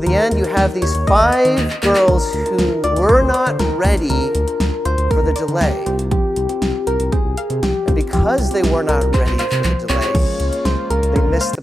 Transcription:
0.06 analog synth bass D#2, synth arpeggio sound D#3, tine electric piano D#4 G4 C5, soft synth lead A#4, closed hi-hat
0.31 analog synth bass D#2, closed hi-hat
0.44 tine electric piano D#4 G4 A#4, closed hi-hat
0.57 analog synth bass D#2, snare, closed hi-hat
0.82 analog synth bass D#2, synth arpeggio sound G4, soft synth lead C#5, closed hi-hat
0.95 analog synth bass D#2, closed hi-hat
1.07 synth arpeggio sound A#3, soft synth lead D#5, kick, closed hi-hat
1.20 analog synth bass D#2
1.32 synth arpeggio sound D#5, closed hi-hat
1.45 analog synth bass D#3, closed hi-hat
1.58 analog synth bass D#2, synth arpeggio sound D#3, clap, closed hi-hat
1.70 clap
1.83 analog synth bass D#2, synth arpeggio sound A#3, tine electric piano D#4 G4 A#4, clap, closed hi-hat
1.95 clap, closed hi-hat
2.08 analog synth bass D2, synth arpeggio sound D3, tine electric piano D4 F4 A#4, soft synth lead A#4, kick, closed hi-hat
2.33 analog synth bass D2, closed hi-hat
2.46 tine electric piano D4 F4 A#4, closed hi-hat
2.59 analog synth bass D2, snare, closed hi-hat
2.84 analog synth bass D2, synth arpeggio sound F4, soft synth lead D5, closed hi-hat
2.96 analog synth bass D2, closed hi-hat
3.09 synth arpeggio sound A#3, soft synth lead C5, kick, closed hi-hat
3.22 analog synth bass D2
3.34 synth arpeggio sound D5, closed hi-hat
3.47 analog synth bass D3, closed hi-hat
3.59 analog synth bass D2, synth arpeggio sound D3, soft synth lead A#4, snare, closed hi-hat
3.84 analog synth bass D2, synth arpeggio sound A#3, tine electric piano D4 F4 A#4, kick, closed hi-hat
3.97 closed hi-hat
4.10 analog synth bass D2, synth arpeggio sound D3, tine electric piano D4 F4 A#4, soft synth lead A#4, closed hi-hat
4.35 analog synth bass D2, closed hi-hat
4.48 tine electric piano D4 F4 A#4, closed hi-hat
4.60 analog synth bass D2, snare, closed hi-hat
4.85 analog synth bass D2, synth arpeggio sound F4, soft synth lead C5, closed hi-hat
4.98 analog synth bass D2, closed hi-hat
5.11 synth arpeggio sound A#3, soft synth lead A#4, kick, closed hi-hat
5.23 analog synth bass D2
5.36 synth arpeggio sound D5, closed hi-hat
5.48 analog synth bass D3, closed hi-hat
5.61 analog synth bass D2, synth arpeggio sound D3, soft synth lead G4, snare, closed hi-hat
5.86 analog synth bass C2, tine electric piano C4 F4 G4, synth arpeggio sound C4, closed hi-hat
5.99 closed hi-hat
6.11 synth arpeggio sound F3, soft synth lead G4, kick, closed hi-hat
6.36 analog synth bass C2, closed hi-hat
6.49 tine electric piano C4 F4 G4, closed hi-hat
6.62 analog synth bass C2, snare, closed hi-hat
6.87 analog synth bass C2, synth arpeggio sound G4, soft synth lead A#4, closed hi-hat
7.00 analog synth bass C2, closed hi-hat
7.12 synth arpeggio sound C4, soft synth lead G#4, kick, closed hi-hat
7.25 analog synth bass C2
7.37 synth arpeggio sound F5, closed hi-hat
7.50 analog synth bass C3, closed hi-hat
7.63 analog synth bass C2, synth arpeggio sound F3, soft synth lead G4, snare, closed hi-hat
7.88 analog synth bass C2, tine electric piano C4 F4 G4, synth arpeggio sound C4, kick, closed hi-hat
8.01 closed hi-hat
8.13 analog synth bass C2, synth arpeggio sound F3, tine electric piano C4 F4 G4, soft synth lead G4, closed hi-hat
8.38 analog synth bass C2, closed hi-hat
8.51 tine electric piano C4 F4 G4, closed hi-hat
8.63 analog synth bass C2, snare, closed hi-hat
8.89 analog synth bass C2, synth arpeggio sound G4, soft synth lead A#4, closed hi-hat
9.01 analog synth bass C2, closed hi-hat
9.14 synth arpeggio sound C4, soft synth lead C5, kick, clap, closed hi-hat
9.27 analog synth bass C2, clap
9.39 soft synth lead C5, synth arpeggio sound F5, clap, closed hi-hat
9.52 analog synth bass C3, clap, closed hi-hat
9.64 analog synth bass C2, synth arpeggio sound F3, clap, closed hi-hat
9.89 analog synth bass C2, tine electric piano C4 F4 G4, synth arpeggio sound C4, soft synth lead C#5, clap, closed hi-hat
10.02 clap, closed hi-hat
10.15 analog synth bass C#2, synth arpeggio sound F3, analog synth pad A#3 F4, tine electric piano C#4 F4 G#4, kick, closed hi-hat, crash
10.40 analog synth bass C#2, closed hi-hat
10.53 closed hi-hat
10.65 analog synth bass C#2, soft synth lead C5, snare, closed hi-hat
10.90 analog synth bass C#2, synth arpeggio sound G#4, soft synth lead A#4, closed hi-hat
11.03 analog synth bass C#2, closed hi-hat
11.16 synth arpeggio sound C#4, soft synth lead A#4, kick, closed hi-hat
11.28 analog synth bass C#2
11.41 soft synth lead C5, synth arpeggio sound F5, closed hi-hat

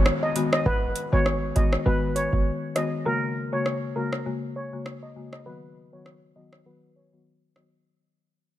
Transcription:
Already playing: downlifter
0.06 cross-stick
0.23 steel pan D#5
0.36 marimba D#3 G#3 B3 F#4, closed hi-hat
0.53 steel pan D#5, cross-stick
0.66 808-style bass G#1, steel pan B4, kick
0.96 closed hi-hat
1.12 808-style bass G#1, marimba D#3 G#3 B3 F#4, steel pan C#5
1.26 cross-stick
1.56 marimba D#3 G#3 B3 F#4, steel pan D#5, kick, closed hi-hat
1.73 cross-stick
1.85 808-style bass G#1, marimba D#3 G#3 B3 F#4, steel pan B4
2.16 steel pan C#5, closed hi-hat
2.32 808-style bass F#1, marimba D#3 G#3 B3 F#4, kick
2.76 marimba D#3 G#3 B3 F#4, steel pan D#5, cross-stick, closed hi-hat
3.05 marimba C#3 G#3 A#3 F#4, steel pan A#4
3.52 marimba C#3 G#3 A#3 F#4, steel pan C#5
3.66 cross-stick
3.96 marimba C#3 G#3 A#3 F#4, steel pan A#4
4.13 cross-stick
4.26 marimba C#3 G#3 A#3 F#4
4.56 steel pan C#5
4.72 marimba C#3 G#3 A#3 F#4
4.86 cross-stick
5.03 steel pan D#5
5.16 marimba C#3 G#3 A#3 F#4
5.33 steel pan D#5, cross-stick
5.46 marimba D#3 F#3 B3 F#4, steel pan B4
5.93 marimba D#3 F#3 B3 F#4, steel pan C#5
6.06 cross-stick
6.36 marimba D#3 F#3 B3 F#4, steel pan D#5
6.53 cross-stick
6.66 marimba D#3 F#3 B3 F#4, steel pan B4
6.96 steel pan C#5
7.13 marimba D#3 F#3 B3 F#4
7.56 marimba D#3 F#3 B3 F#4, steel pan D#5, cross-stick

